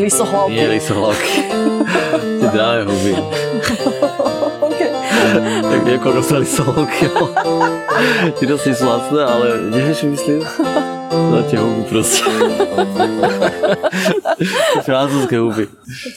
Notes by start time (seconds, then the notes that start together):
Already playing: D5
0.11 C3 A4
0.34 D3
0.57 D#3 G4
1.04 F3
1.28 G3
1.50 A3 F4 C5
1.96 A#3 D#4
2.20 A3
2.41 G3 D#5
2.88 F3
3.11 D#3
3.32 D3 A#4 D5
3.79 C3 G4
4.03 F4
4.25 A#2 D#4 C5
4.70 D4 A#4
4.93 C4
5.17 A2 D4 F5
5.63 E4 C5
5.85 F4
6.08 C3 E4 A#4
6.54 A4
6.77 G4
7.00 F3 D4 F4
7.44 E3 G4
7.67 A4
7.90 D3 A#4
8.36 C5
8.58 D5
8.81 C3 C4 E5
9.27 A#2 A3 F5
9.50 E5
9.72 A#3 D5
10.17 C5
10.40 A#4
10.63 F3 C4 A4
11.10 E3 G4
11.34 D3
11.56 C3 F4
12.03 A#2
12.26 A2
12.49 F2 D5
12.72 G2
12.95 A2 A#4
13.18 G2
13.41 F2 A4